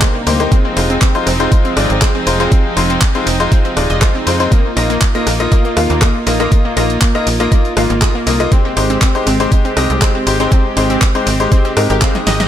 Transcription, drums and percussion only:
0.01 kick loud
0.01 cross-stick medium
0.01 clap loud
0.01 closed hi-hat medium
0.27 open hi-hat loud
0.27 ride medium
0.40 closed hi-hat medium
0.52 kick loud
0.52 closed hi-hat medium
0.77 open hi-hat loud
0.77 ride medium
0.90 closed hi-hat medium
1.01 kick loud
1.01 clap loud
1.01 closed hi-hat medium
1.15 closed hi-hat soft
1.27 cross-stick medium
1.27 open hi-hat loud
1.27 ride medium
1.40 closed hi-hat medium
1.52 kick loud
1.52 closed hi-hat medium
1.65 closed hi-hat soft
1.77 cross-stick medium
1.77 open hi-hat loud
1.77 ride medium
1.90 closed hi-hat medium
2.01 kick loud
2.01 cross-stick medium
2.01 clap loud
2.01 closed hi-hat medium
2.27 open hi-hat loud
2.27 ride medium
2.40 closed hi-hat soft
2.52 kick loud
2.52 closed hi-hat medium
2.77 open hi-hat loud
2.77 ride medium
2.90 closed hi-hat medium
3.01 kick loud
3.01 clap loud
3.01 closed hi-hat medium
3.15 closed hi-hat soft
3.27 open hi-hat loud
3.27 ride medium
3.40 closed hi-hat soft
3.52 kick loud
3.52 closed hi-hat medium
3.65 closed hi-hat soft
3.77 cross-stick medium
3.77 open hi-hat loud
3.77 ride medium
3.90 closed hi-hat medium
4.01 kick loud
4.01 cross-stick medium
4.01 clap loud
4.01 closed hi-hat medium
4.27 open hi-hat loud
4.27 ride medium
4.40 closed hi-hat medium
4.52 kick loud
4.52 closed hi-hat medium
4.77 open hi-hat loud
4.77 ride medium
4.90 closed hi-hat soft
5.01 kick loud
5.01 clap loud
5.01 closed hi-hat medium
5.15 closed hi-hat soft
5.27 cross-stick medium
5.27 open hi-hat loud
5.27 ride medium
5.40 closed hi-hat medium
5.52 kick loud
5.52 closed hi-hat medium
5.65 closed hi-hat soft
5.77 cross-stick medium
5.77 open hi-hat loud
5.77 ride medium
5.90 closed hi-hat medium
6.01 kick loud
6.01 cross-stick medium
6.01 clap loud
6.01 closed hi-hat medium
6.27 open hi-hat loud
6.27 ride medium
6.40 closed hi-hat soft
6.52 kick loud
6.52 closed hi-hat medium
6.77 open hi-hat loud
6.77 ride medium
6.90 closed hi-hat medium
7.01 kick loud
7.01 clap loud
7.01 closed hi-hat medium
7.15 closed hi-hat soft
7.27 open hi-hat loud
7.27 ride medium
7.40 closed hi-hat medium
7.52 kick loud
7.52 closed hi-hat medium
7.65 closed hi-hat soft
7.77 cross-stick medium
7.77 open hi-hat loud
7.77 ride medium
7.90 closed hi-hat medium
8.01 kick loud
8.01 cross-stick medium
8.01 clap loud
8.01 closed hi-hat medium
8.27 open hi-hat loud
8.27 ride medium
8.40 closed hi-hat medium
8.52 kick loud
8.52 closed hi-hat medium
8.77 open hi-hat loud
8.77 ride medium
8.90 closed hi-hat medium
9.01 kick loud
9.01 clap loud
9.01 closed hi-hat medium
9.15 closed hi-hat soft
9.27 cross-stick medium
9.27 open hi-hat loud
9.27 ride medium
9.40 closed hi-hat medium
9.52 kick loud
9.52 closed hi-hat medium
9.65 closed hi-hat soft
9.77 cross-stick medium
9.77 open hi-hat loud
9.77 ride medium
9.90 closed hi-hat medium
10.01 kick loud
10.01 cross-stick medium
10.01 clap loud
10.01 closed hi-hat medium
10.27 open hi-hat loud
10.27 ride medium
10.40 closed hi-hat medium
10.52 kick loud
10.52 closed hi-hat medium
10.77 open hi-hat loud
10.77 ride medium
10.90 closed hi-hat medium
11.01 kick loud
11.01 clap loud
11.01 closed hi-hat medium
11.15 closed hi-hat soft
11.27 open hi-hat loud
11.27 ride medium
11.40 closed hi-hat medium
11.52 kick loud
11.52 closed hi-hat medium
11.65 closed hi-hat soft
11.77 cross-stick medium
11.77 open hi-hat loud
11.77 ride medium
11.90 closed hi-hat medium
12.01 kick loud
12.01 cross-stick medium
12.01 clap loud
12.01 closed hi-hat medium
12.15 snare medium
12.15 closed hi-hat soft
12.27 snare medium
12.27 open hi-hat loud
12.27 ride medium
12.40 snare medium
12.40 closed hi-hat medium

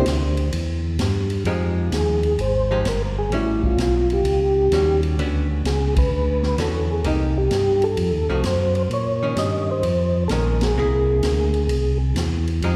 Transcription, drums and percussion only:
0.06 snare medium
0.06 hi-hat pedal medium
0.06 ride medium
0.37 ride medium
0.53 ride medium
0.99 snare medium
0.99 hi-hat pedal soft
0.99 ride medium
1.30 ride soft
1.45 ride medium
1.92 snare medium
1.92 hi-hat pedal medium
1.92 ride medium
2.23 ride soft
2.39 ride soft
2.85 snare medium
2.85 hi-hat pedal soft
2.85 ride medium
3.32 ride medium
3.63 kick medium
3.78 snare medium
3.78 hi-hat pedal medium
3.78 ride medium
4.10 ride soft
4.25 ride medium
4.72 snare medium
4.72 hi-hat pedal medium
4.72 ride medium
5.03 ride soft
5.19 ride soft
5.65 snare medium
5.65 hi-hat pedal medium
5.65 ride medium
5.96 kick medium
5.96 ride medium
6.43 snare soft
6.58 snare medium
6.58 hi-hat pedal medium
6.58 ride medium
7.04 ride medium
7.51 snare medium
7.51 hi-hat pedal soft
7.51 ride medium
7.82 ride soft
7.97 ride medium
8.44 snare medium
8.44 hi-hat pedal medium
8.44 ride medium
8.75 ride soft
8.91 ride medium
9.37 snare medium
9.37 hi-hat pedal medium
9.37 ride medium
9.83 ride medium
10.29 snare medium
10.29 hi-hat pedal medium
10.29 ride medium
10.61 snare medium
10.61 ride medium
11.23 snare medium
11.23 hi-hat pedal medium
11.23 ride medium
11.54 ride soft
11.69 ride medium
12.16 snare medium
12.16 hi-hat pedal medium
12.16 ride medium
12.47 ride soft
12.62 ride medium

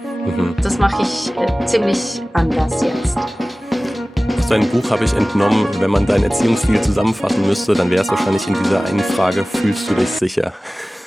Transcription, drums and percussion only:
0.58 kick loud
0.58 closed hi-hat medium
0.70 snare soft
0.81 kick medium
0.81 closed hi-hat medium
1.03 snare loud
1.03 closed hi-hat medium
1.15 closed hi-hat soft
1.25 snare soft
1.25 closed hi-hat medium
1.38 closed hi-hat soft
1.47 kick loud
1.47 closed hi-hat medium
1.60 snare medium
1.70 closed hi-hat medium
1.83 closed hi-hat soft
1.93 snare loud
1.93 closed hi-hat medium
2.15 closed hi-hat medium
2.37 kick loud
2.37 closed hi-hat medium
2.50 snare medium
2.59 kick loud
2.59 closed hi-hat medium
2.72 closed hi-hat soft
2.82 snare loud
2.82 open hi-hat medium
2.94 snare medium
3.04 kick medium
3.04 closed hi-hat medium
3.17 snare soft
3.27 closed hi-hat medium
3.40 snare soft
3.49 closed hi-hat medium
3.72 snare loud
3.72 closed hi-hat medium
3.84 snare soft
3.95 closed hi-hat medium
4.17 kick loud
4.17 closed hi-hat medium
4.29 snare medium
4.38 kick medium
4.38 closed hi-hat medium
4.61 snare loud
4.61 closed hi-hat medium
4.74 closed hi-hat soft
4.84 snare soft
4.84 closed hi-hat medium
4.96 closed hi-hat soft
5.06 kick loud
5.06 closed hi-hat medium
5.19 snare medium
5.29 closed hi-hat medium
5.41 closed hi-hat soft
5.51 snare loud
5.51 closed hi-hat medium
5.73 closed hi-hat medium
5.96 kick loud
5.96 closed hi-hat medium
6.09 snare soft
6.18 kick medium
6.18 closed hi-hat medium
6.31 closed hi-hat soft
6.40 snare loud
6.40 open hi-hat medium
6.52 snare medium
6.63 kick medium
6.63 closed hi-hat medium
6.74 snare medium
6.85 kick medium
6.85 closed hi-hat medium
7.07 closed hi-hat medium
7.29 snare loud
7.29 closed hi-hat medium
7.43 snare soft
7.52 closed hi-hat medium
7.75 snare medium
7.75 closed hi-hat medium
7.97 closed hi-hat medium
8.20 snare soft
8.20 closed hi-hat medium
8.32 closed hi-hat soft
8.42 closed hi-hat medium
8.55 closed hi-hat soft
8.64 snare medium
8.64 closed hi-hat medium
8.86 closed hi-hat medium
8.98 closed hi-hat soft
9.10 snare medium
9.10 closed hi-hat medium
9.31 closed hi-hat medium
9.54 snare medium
9.54 closed hi-hat loud
9.76 closed hi-hat medium
9.88 closed hi-hat soft
9.98 snare medium
9.98 open hi-hat medium

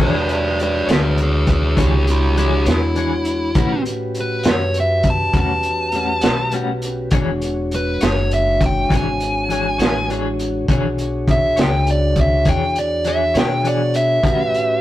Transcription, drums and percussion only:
0.29 closed hi-hat medium
0.59 closed hi-hat soft
0.88 snare loud
0.88 closed hi-hat medium
1.18 closed hi-hat medium
1.47 kick medium
1.47 closed hi-hat medium
1.77 kick medium
1.77 closed hi-hat medium
2.07 closed hi-hat medium
2.37 closed hi-hat medium
2.66 snare medium
2.66 closed hi-hat medium
2.96 closed hi-hat medium
3.25 closed hi-hat medium
3.55 kick medium
3.55 closed hi-hat medium
3.86 closed hi-hat medium
4.15 closed hi-hat soft
4.43 snare medium
4.43 closed hi-hat medium
4.74 closed hi-hat medium
5.03 kick medium
5.03 closed hi-hat medium
5.33 kick medium
5.33 closed hi-hat medium
5.63 closed hi-hat medium
5.92 closed hi-hat medium
6.21 snare medium
6.21 closed hi-hat medium
6.51 closed hi-hat medium
6.82 closed hi-hat medium
7.11 kick medium
7.11 closed hi-hat medium
7.42 closed hi-hat medium
7.71 closed hi-hat medium
8.01 snare medium
8.01 closed hi-hat medium
8.31 closed hi-hat medium
8.61 kick medium
8.61 closed hi-hat medium
8.90 kick medium
8.90 closed hi-hat medium
9.20 closed hi-hat medium
9.50 closed hi-hat medium
9.79 snare medium
9.79 closed hi-hat medium
10.10 closed hi-hat soft
10.39 closed hi-hat medium
10.68 kick medium
10.68 closed hi-hat medium
10.98 closed hi-hat medium
11.28 kick medium
11.28 closed hi-hat medium
11.57 snare medium
11.57 closed hi-hat medium
11.87 closed hi-hat medium
12.16 kick medium
12.16 closed hi-hat medium
12.45 kick medium
12.45 closed hi-hat medium
12.75 closed hi-hat medium
13.04 closed hi-hat medium
13.35 snare medium
13.35 closed hi-hat medium
13.65 closed hi-hat medium
13.94 closed hi-hat medium
14.24 kick medium
14.24 closed hi-hat medium
14.54 closed hi-hat soft

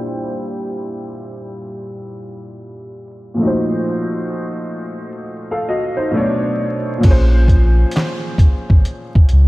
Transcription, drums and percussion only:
7.03 kick loud
7.03 closed hi-hat medium
7.03 crash medium
7.48 kick medium
7.48 closed hi-hat medium
7.91 closed hi-hat loud
7.97 snare loud
7.97 clap medium
8.38 kick medium
8.38 closed hi-hat medium
8.70 kick medium
8.85 closed hi-hat medium
9.15 kick medium
9.29 closed hi-hat medium

